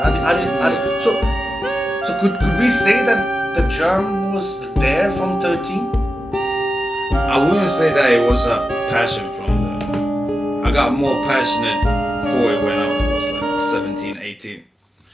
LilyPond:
<<
  \new Staff \with { instrumentName = "Harmonica" } { \time 12/8 \key ees \major \tempo 4. = 51 f''8 des''4 bes''8 des''8 f''8 g''2 r4 | r2 bes''4 f''8 ees''4. des''8 r8 | r2 bes''4 f''8 des''4. bes'8 r8 | }
  \new Staff \with { instrumentName = "Steel-string acoustic guitar" } { \time 12/8 \key ees \major << { <des' g'>8 g'8 g'4 g'4 <des' g'>8 g'8 g'4 g'4 | <des' g'>8 g'8 g'4 g'4 <des' g'>8 g'8 g'4 g'4 | <aes d' aes'>8 d'8 aes'4 d'4 <aes d' aes'>8 d'8 aes'4 d'4 | } \\ { ees4 r8 bes4 r8 ees4 r8 bes4 r8 | ees4 r8 bes4 r8 ees4 r8 bes4 r8 | bes,4 r8 f4 r8 bes,4 r8 f4 r8 | } >> }
  \new DrumStaff \with { instrumentName = "Drums" } \drummode { \time 12/8 bd4. bd4. bd4. bd4. | bd4. bd4. bd4. bd4. | bd4. bd4. bd4. bd4. | }
>>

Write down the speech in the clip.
I, di- I I didn't, so so could could we say that the germ was there from 13? I wouldn't say that it was a passion from there. I got more passionate for it when I was like 17, 18.